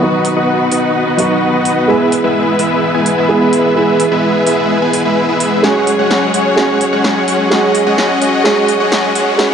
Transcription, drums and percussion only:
0.25 open hi-hat loud
0.72 open hi-hat loud
1.19 open hi-hat loud
1.65 open hi-hat loud
2.12 open hi-hat loud
2.59 open hi-hat loud
3.06 open hi-hat loud
3.53 open hi-hat loud
4.00 open hi-hat loud
4.47 open hi-hat loud
4.93 open hi-hat loud
5.40 open hi-hat loud
5.64 snare soft
5.87 open hi-hat loud
6.11 snare medium
6.34 open hi-hat loud
6.58 snare medium
6.81 open hi-hat loud
7.04 snare medium
7.28 open hi-hat loud
7.51 snare medium
7.75 open hi-hat loud
7.98 snare medium
8.22 open hi-hat loud
8.45 snare medium
8.68 open hi-hat loud
8.92 snare medium
9.15 open hi-hat loud
9.39 snare medium

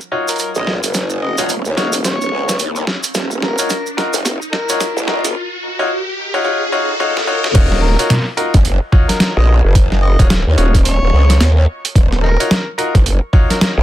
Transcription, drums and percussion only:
0.01 maracas soft
0.28 closed hi-hat soft
0.28 maracas medium
0.31 closed hi-hat soft
0.36 closed hi-hat soft
0.36 maracas medium
0.40 closed hi-hat medium
0.55 maracas soft
0.67 snare medium
0.83 closed hi-hat medium
0.83 maracas medium
0.94 snare medium
0.94 closed hi-hat medium
0.94 maracas medium
1.10 maracas soft
1.38 closed hi-hat medium
1.38 maracas medium
1.49 closed hi-hat medium
1.49 maracas medium
1.65 maracas soft
1.77 snare medium
1.77 closed hi-hat soft
1.93 closed hi-hat medium
1.93 maracas medium
2.04 snare medium
2.04 closed hi-hat medium
2.04 maracas medium
2.21 maracas soft
2.49 snare medium
2.49 closed hi-hat medium
2.49 maracas medium
2.59 closed hi-hat medium
2.59 maracas medium
2.76 maracas soft
2.87 snare medium
3.03 closed hi-hat medium
3.03 maracas medium
3.14 snare medium
3.14 closed hi-hat medium
3.14 maracas medium
3.31 maracas soft
3.42 snare medium
3.58 closed hi-hat medium
3.58 maracas medium
3.69 snare medium
3.69 closed hi-hat medium
3.69 maracas medium
3.86 maracas soft
3.98 snare medium
3.98 closed hi-hat soft
4.13 closed hi-hat medium
4.13 maracas medium
4.25 snare medium
4.25 closed hi-hat medium
4.25 maracas medium
4.42 maracas soft
4.53 snare medium
4.69 closed hi-hat medium
4.69 maracas medium
4.80 snare medium
4.80 closed hi-hat medium
4.80 maracas medium
4.97 maracas soft
5.08 snare medium
5.24 closed hi-hat medium
5.24 maracas medium
7.00 high tom medium
7.17 snare medium
7.44 snare medium
7.55 kick loud
7.55 closed hi-hat medium
7.55 crash loud
7.72 snare soft
7.99 closed hi-hat medium
8.10 snare loud
8.10 closed hi-hat medium
8.37 closed hi-hat soft
8.54 kick loud
8.54 snare soft
8.54 closed hi-hat medium
8.65 closed hi-hat medium
8.93 kick loud
9.09 snare soft
9.09 closed hi-hat medium
9.20 snare loud
9.20 closed hi-hat medium
9.75 kick loud
9.75 closed hi-hat medium
9.92 snare soft
10.19 kick loud
10.19 closed hi-hat medium
10.30 snare loud
10.30 closed hi-hat medium
10.58 closed hi-hat soft
10.74 kick medium
10.74 snare soft
10.74 closed hi-hat medium
10.85 closed hi-hat medium
11.30 snare soft
11.30 closed hi-hat medium
11.41 snare loud
11.41 closed hi-hat medium
11.85 closed hi-hat medium
11.96 kick loud
11.96 closed hi-hat medium
12.12 snare soft
12.40 closed hi-hat medium
12.51 snare loud
12.51 closed hi-hat medium
12.79 closed hi-hat soft
12.95 kick loud
12.95 snare soft
12.95 closed hi-hat medium
13.06 closed hi-hat medium
13.33 kick loud
13.50 snare soft
13.50 closed hi-hat medium
13.61 snare loud
13.61 closed hi-hat medium

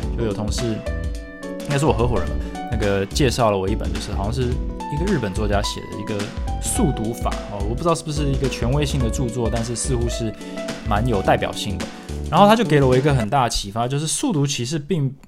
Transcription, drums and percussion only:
0.03 kick loud
0.03 closed hi-hat medium
0.31 closed hi-hat medium
0.48 kick medium
0.48 closed hi-hat soft
0.59 snare loud
0.59 clap medium
0.59 closed hi-hat medium
0.86 kick medium
0.86 closed hi-hat medium
1.04 kick medium
1.04 closed hi-hat medium
1.15 closed hi-hat medium
1.43 closed hi-hat medium
1.60 snare medium
1.60 closed hi-hat medium
1.71 snare loud
1.71 clap medium
1.71 closed hi-hat medium
1.88 kick medium
1.99 kick medium
1.99 closed hi-hat medium
2.16 snare medium
2.16 closed hi-hat medium
2.27 kick loud
2.27 closed hi-hat medium
2.55 closed hi-hat medium
2.72 kick medium
2.72 closed hi-hat soft
2.83 snare loud
2.83 clap medium
2.83 closed hi-hat medium
3.11 kick medium
3.11 closed hi-hat medium
3.28 closed hi-hat medium
3.39 closed hi-hat medium
3.68 kick medium
3.68 closed hi-hat medium
3.84 kick medium
3.84 snare medium
3.84 closed hi-hat medium
3.96 snare loud
3.96 clap medium
3.96 closed hi-hat medium
4.13 kick medium
4.24 closed hi-hat medium
4.41 snare medium
4.41 closed hi-hat medium
4.52 kick loud
4.52 closed hi-hat medium
4.80 closed hi-hat medium
4.97 kick medium
4.97 closed hi-hat soft
5.08 snare loud
5.08 clap medium
5.08 closed hi-hat medium
5.36 kick medium
5.36 closed hi-hat medium
5.53 kick medium
5.53 closed hi-hat medium
5.64 closed hi-hat medium
5.92 closed hi-hat medium
6.09 snare medium
6.09 closed hi-hat medium
6.20 snare loud
6.20 clap medium
6.20 closed hi-hat medium
6.37 kick medium
6.48 kick medium
6.48 closed hi-hat medium
6.65 snare medium
6.65 closed hi-hat medium
6.76 kick loud
6.76 closed hi-hat medium
7.04 closed hi-hat medium
7.21 kick loud
7.21 closed hi-hat soft
7.32 snare loud
7.32 clap medium
7.32 closed hi-hat medium
7.60 kick medium
7.60 closed hi-hat medium
7.78 closed hi-hat medium
7.88 closed hi-hat medium
8.16 kick loud
8.16 closed hi-hat medium
8.33 kick medium
8.33 snare medium
8.33 closed hi-hat medium
8.44 snare loud
8.44 clap medium
8.44 closed hi-hat medium
8.62 kick medium
8.73 closed hi-hat medium
8.90 snare medium
8.90 closed hi-hat medium
9.00 kick loud
9.00 closed hi-hat medium
9.29 closed hi-hat medium
9.45 kick medium
9.45 closed hi-hat soft
9.56 snare loud
9.56 clap medium
9.56 closed hi-hat medium
9.84 kick medium
9.84 closed hi-hat medium
10.01 kick medium
10.01 closed hi-hat medium
10.13 closed hi-hat medium
10.41 closed hi-hat medium
10.58 snare medium
10.58 closed hi-hat medium
10.69 snare loud
10.69 clap medium
10.69 closed hi-hat medium
10.86 kick medium
10.96 kick medium
10.96 closed hi-hat medium
11.14 snare medium
11.14 closed hi-hat medium
11.25 closed hi-hat medium
11.53 closed hi-hat medium
11.70 closed hi-hat soft
11.81 snare loud
11.81 clap medium
11.81 closed hi-hat medium
12.09 closed hi-hat medium
12.26 closed hi-hat medium
12.37 closed hi-hat medium
12.65 closed hi-hat medium
12.82 snare medium
12.82 closed hi-hat medium
12.93 snare loud
12.93 clap medium
12.93 closed hi-hat medium
13.21 closed hi-hat medium

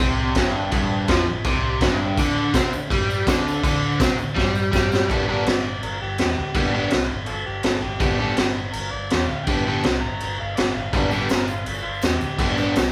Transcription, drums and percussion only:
0.35 kick loud
0.35 snare loud
0.35 crash medium
0.72 kick loud
0.72 crash medium
1.08 kick loud
1.08 snare loud
1.08 crash medium
1.44 kick loud
1.44 crash medium
1.81 kick loud
1.81 snare loud
1.81 crash medium
2.17 kick loud
2.17 tambourine medium
2.17 crash medium
2.37 tambourine soft
2.54 kick loud
2.54 snare loud
2.54 tambourine loud
2.54 crash medium
2.73 tambourine medium
2.90 kick loud
2.90 tambourine soft
2.90 crash medium
3.10 tambourine medium
3.27 kick loud
3.27 snare loud
3.27 tambourine loud
3.27 crash medium
3.48 tambourine medium
3.64 kick loud
3.64 tambourine medium
3.64 crash medium
3.84 tambourine soft
3.92 tambourine soft
4.00 kick loud
4.00 snare loud
4.00 tambourine loud
4.00 crash medium
4.18 tambourine medium
4.28 tambourine soft
4.37 kick loud
4.37 snare medium
4.37 tambourine soft
4.46 tambourine soft
4.55 tambourine medium
4.73 kick loud
4.73 snare medium
4.73 tambourine loud
4.92 snare loud
4.92 tambourine medium
5.10 kick loud
5.10 crash medium
5.46 snare loud
5.46 crash medium
5.83 crash medium
6.18 snare loud
6.18 crash medium
6.54 kick loud
6.54 crash medium
6.90 snare loud
6.90 crash medium
7.26 crash medium
7.63 snare loud
7.63 crash medium
8.00 kick loud
8.00 crash medium
8.37 snare loud
8.37 crash medium
8.73 crash medium
9.10 snare loud
9.10 crash medium
9.47 kick loud
9.47 crash medium
9.83 snare loud
9.83 crash medium
10.20 crash medium
10.57 snare loud
10.57 crash medium
10.93 kick loud
10.93 tambourine soft
10.93 crash medium
11.11 tambourine medium
11.20 tambourine soft
11.29 snare loud
11.29 tambourine loud
11.29 crash medium
11.48 tambourine medium
11.66 tambourine soft
11.66 crash medium
11.74 tambourine medium
11.93 tambourine soft
12.02 snare loud
12.02 tambourine loud
12.02 crash medium
12.21 tambourine medium
12.39 kick loud
12.39 tambourine soft
12.39 crash medium
12.58 tambourine medium
12.75 snare loud
12.75 tambourine loud
12.75 crash medium

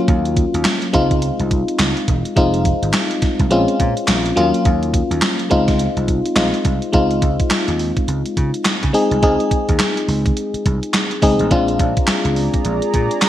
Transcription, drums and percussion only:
0.08 kick loud
0.08 closed hi-hat medium
0.25 closed hi-hat soft
0.37 kick loud
0.37 closed hi-hat medium
0.54 closed hi-hat medium
0.65 snare loud
0.65 clap medium
0.65 closed hi-hat medium
0.82 closed hi-hat soft
0.94 kick medium
0.94 closed hi-hat medium
1.11 kick medium
1.11 closed hi-hat soft
1.22 closed hi-hat medium
1.40 closed hi-hat medium
1.51 kick medium
1.51 closed hi-hat medium
1.68 closed hi-hat medium
1.79 snare loud
1.79 clap medium
1.79 closed hi-hat medium
1.97 closed hi-hat soft
2.08 kick loud
2.08 closed hi-hat medium
2.25 closed hi-hat medium
2.37 kick loud
2.37 closed hi-hat medium
2.54 closed hi-hat soft
2.65 kick medium
2.65 closed hi-hat medium
2.83 closed hi-hat medium
2.93 snare loud
2.93 clap medium
2.93 closed hi-hat medium
3.11 closed hi-hat medium
3.22 kick medium
3.22 snare medium
3.22 closed hi-hat medium
3.39 kick medium
3.39 closed hi-hat soft
3.51 closed hi-hat medium
3.68 closed hi-hat medium
3.80 kick medium
3.80 closed hi-hat medium
3.97 closed hi-hat medium
4.08 snare loud
4.08 clap medium
4.08 closed hi-hat medium
4.26 closed hi-hat soft
4.37 closed hi-hat medium
4.54 closed hi-hat medium
4.65 kick loud
4.65 closed hi-hat medium
4.83 closed hi-hat soft
4.94 kick medium
4.94 closed hi-hat medium
5.11 closed hi-hat medium
5.22 snare loud
5.22 clap loud
5.22 closed hi-hat medium
5.39 closed hi-hat medium
5.51 kick medium
5.51 closed hi-hat medium
5.68 kick medium
5.68 snare medium
5.68 closed hi-hat soft
5.79 closed hi-hat medium
5.97 closed hi-hat medium
6.08 kick medium
6.08 closed hi-hat medium
6.26 closed hi-hat medium
6.36 snare loud
6.36 clap medium
6.36 closed hi-hat medium
6.54 closed hi-hat soft
6.65 kick medium
6.65 closed hi-hat medium
6.82 closed hi-hat soft
6.93 kick loud
6.93 closed hi-hat medium
7.11 closed hi-hat soft
7.22 kick medium
7.22 closed hi-hat medium
7.40 kick loud
7.40 closed hi-hat medium
7.50 snare loud
7.50 clap loud
7.50 closed hi-hat medium
7.68 closed hi-hat medium
7.79 open hi-hat medium
7.97 kick medium
7.97 closed hi-hat soft
8.08 closed hi-hat medium
8.26 closed hi-hat medium
8.37 kick medium
8.37 closed hi-hat medium
8.54 closed hi-hat medium
8.65 snare loud
8.65 clap loud
8.65 closed hi-hat medium
8.83 kick medium
8.83 closed hi-hat medium
8.94 open hi-hat medium
9.11 closed hi-hat medium
9.23 kick loud
9.23 closed hi-hat medium
9.40 closed hi-hat soft
9.51 kick medium
9.51 closed hi-hat medium
9.69 kick medium
9.69 closed hi-hat medium
9.79 snare loud
9.79 clap loud
9.79 closed hi-hat medium
9.97 closed hi-hat medium
10.09 open hi-hat medium
10.26 kick medium
10.26 closed hi-hat soft
10.37 closed hi-hat medium
10.54 closed hi-hat medium
10.66 kick medium
10.66 closed hi-hat medium
10.83 closed hi-hat medium
10.94 snare loud
10.94 clap medium
10.94 closed hi-hat medium
11.11 closed hi-hat medium
11.22 kick loud
11.22 open hi-hat medium
11.39 closed hi-hat medium
11.51 kick loud
11.51 closed hi-hat medium
11.68 closed hi-hat soft
11.79 kick medium
11.79 closed hi-hat medium
11.97 kick loud
11.97 closed hi-hat medium
12.07 snare loud
12.07 clap loud
12.07 closed hi-hat medium
12.25 closed hi-hat medium
12.36 open hi-hat medium
12.54 kick medium
12.54 closed hi-hat soft
12.65 closed hi-hat medium
12.82 closed hi-hat medium
12.94 kick medium
12.94 closed hi-hat medium
13.11 closed hi-hat medium
13.22 snare loud
13.22 clap medium
13.22 closed hi-hat medium

